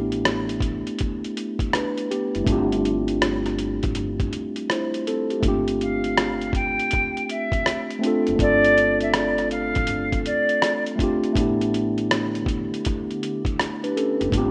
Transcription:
0.00 0.82 A1 medium
0.00 0.71 A3 medium
0.00 0.72 B3 medium
0.00 0.73 D4 medium
0.00 0.74 E4 medium
0.00 0.78 G4 medium
0.12 closed hi-hat soft
0.25 cross-stick loud
0.25 closed hi-hat medium
0.49 closed hi-hat soft
0.60 kick medium
0.60 closed hi-hat medium
0.87 closed hi-hat soft
0.99 kick medium
0.99 closed hi-hat medium
1.24 closed hi-hat soft
1.37 closed hi-hat medium
1.59 kick medium
1.59 closed hi-hat soft
1.73 2.09 D4 medium
1.73 2.09 B4 medium
1.73 cross-stick medium
1.73 closed hi-hat medium
1.98 closed hi-hat soft
2.11 2.34 B3 medium
2.11 2.33 G4 medium
2.11 closed hi-hat medium
2.35 2.47 F#1 medium
2.35 2.70 G3 medium
2.35 2.70 E4 medium
2.35 closed hi-hat soft
2.44 3.78 G1 loud
2.44 3.67 A3 medium
2.44 3.68 C4 medium
2.44 kick loud
2.44 closed hi-hat medium
2.48 3.69 D4 medium
2.48 3.70 F4 medium
2.48 3.71 G4 medium
2.72 closed hi-hat medium
2.85 closed hi-hat medium
3.08 closed hi-hat soft
3.22 cross-stick loud
3.22 closed hi-hat medium
3.46 cross-stick soft
3.46 closed hi-hat soft
3.59 closed hi-hat medium
3.83 3.95 A1 medium
3.83 kick medium
3.83 closed hi-hat soft
3.95 4.30 G1 loud
3.95 closed hi-hat medium
4.20 kick medium
4.20 closed hi-hat soft
4.33 closed hi-hat medium
4.56 closed hi-hat soft
4.70 5.05 E4 medium
4.70 5.05 C5 medium
4.70 cross-stick medium
4.70 closed hi-hat medium
4.94 closed hi-hat soft
5.07 5.30 C4 medium
5.07 5.30 A4 medium
5.07 closed hi-hat medium
5.30 5.47 G4 medium
5.30 closed hi-hat soft
5.40 6.74 G1 medium
5.40 6.63 A3 medium
5.40 5.51 A#3 medium
5.40 6.65 D4 medium
5.40 kick loud
5.40 closed hi-hat medium
5.46 6.67 C4 medium
5.46 6.66 F4 medium
5.46 6.67 G4 medium
5.68 closed hi-hat medium
5.81 6.51 F5 medium
5.81 closed hi-hat medium
6.04 closed hi-hat soft
6.17 cross-stick loud
6.17 closed hi-hat medium
6.41 closed hi-hat soft
6.53 7.25 G5 medium
6.53 kick medium
6.53 closed hi-hat medium
6.79 closed hi-hat soft
6.91 kick medium
6.91 closed hi-hat medium
7.17 closed hi-hat soft
7.29 7.87 E5 medium
7.29 closed hi-hat medium
7.52 kick medium
7.52 closed hi-hat soft
7.66 cross-stick medium
7.66 closed hi-hat medium
7.91 closed hi-hat soft
7.99 8.33 A3 medium
7.99 8.34 C4 medium
8.03 8.35 D4 medium
8.03 8.36 F4 medium
8.03 closed hi-hat medium
8.07 8.37 A4 medium
8.27 8.39 F#1 medium
8.27 closed hi-hat soft
8.36 9.71 G1 medium
8.36 9.59 A3 medium
8.36 9.60 C4 medium
8.36 kick loud
8.36 closed hi-hat medium
8.40 9.61 D4 medium
8.40 9.62 F4 medium
8.40 9.63 A4 medium
8.40 8.98 D5 loud
8.64 closed hi-hat medium
8.78 closed hi-hat medium
9.01 9.16 E5 medium
9.01 closed hi-hat soft
9.14 9.48 D5 medium
9.14 cross-stick loud
9.14 closed hi-hat medium
9.38 cross-stick soft
9.38 closed hi-hat soft
9.51 10.21 F5 medium
9.51 closed hi-hat medium
9.75 9.88 A1 medium
9.75 kick medium
9.75 closed hi-hat soft
9.87 10.22 G1 medium
9.87 closed hi-hat medium
10.12 kick medium
10.12 closed hi-hat soft
10.26 10.83 D5 medium
10.26 closed hi-hat medium
10.49 closed hi-hat soft
10.62 cross-stick loud
10.62 closed hi-hat medium
10.86 closed hi-hat soft
10.96 11.29 A3 medium
10.96 11.30 C4 medium
10.96 11.31 D4 medium
10.96 kick medium
11.00 11.32 F4 medium
11.00 11.33 G4 loud
11.00 closed hi-hat medium
11.24 closed hi-hat soft
11.33 12.67 A1 loud
11.33 14.30 D3 medium
11.33 12.56 A3 medium
11.33 12.56 B3 medium
11.33 14.30 B3 medium
11.33 12.57 D4 medium
11.33 14.51 G4 medium
11.33 kick loud
11.33 closed hi-hat medium
11.37 14.51 A3 medium
11.37 12.58 E4 medium
11.37 12.59 G4 medium
11.61 closed hi-hat medium
11.74 closed hi-hat medium
11.98 closed hi-hat soft
12.11 cross-stick loud
12.11 closed hi-hat medium
12.35 closed hi-hat soft
12.46 kick medium
12.46 closed hi-hat medium
12.74 closed hi-hat soft
12.85 kick medium
12.85 closed hi-hat medium
13.11 closed hi-hat soft
13.23 closed hi-hat medium
13.45 kick medium
13.45 closed hi-hat soft
13.60 cross-stick medium
13.60 closed hi-hat medium
13.84 13.96 D4 medium
13.84 13.95 B4 medium
13.84 closed hi-hat soft
13.97 14.19 C#4 medium
13.97 14.19 A4 medium
13.97 closed hi-hat medium
14.20 14.32 F#1 loud
14.20 14.30 B3 medium
14.20 14.36 G4 medium
14.20 closed hi-hat soft
14.29 14.51 G1 medium
14.29 14.51 A3 medium
14.29 14.40 B3 medium
14.29 kick loud
14.34 14.51 D4 medium
14.34 14.51 F4 medium
14.34 closed hi-hat medium
14.38 14.51 C4 medium
14.38 14.51 G4 medium

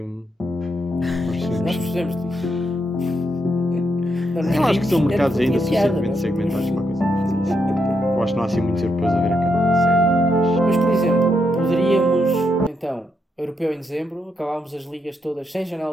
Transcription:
0.40 4.43 F2 soft
0.91 2.90 C3 soft
1.42 3.41 A3 soft
2.43 3.43 F3 soft
2.94 4.43 C3 soft
3.45 4.43 F3 soft
4.46 8.49 C2 soft
4.97 6.96 G2 soft
5.47 7.47 E3 soft
6.49 7.49 C3 soft
7.01 8.49 G2 soft
7.01 7.48 A5 medium
7.51 8.50 C3 soft
7.51 7.75 G5 soft
7.77 8.00 E5 medium
8.02 8.49 C5 soft
8.53 12.56 F2 medium
8.53 12.67 C3 medium
8.53 12.56 A3 medium
8.53 12.56 F4 medium
8.53 12.67 G4 medium
9.04 11.03 C3 soft
9.04 9.28 F5 medium
9.30 10.28 F5 medium
9.54 10.55 A3 soft
10.06 11.56 C4 soft
10.31 10.59 A4 medium
10.56 12.56 A3 soft
10.56 11.06 C5 medium
11.06 11.31 C5 medium
11.31 11.59 A#4 medium
11.57 12.57 C4 soft
11.57 12.36 C5 medium
12.34 12.59 A4 medium
12.59 12.67 C2 medium
12.59 12.67 G3 medium
12.59 12.67 E4 medium
12.59 12.67 A4 medium

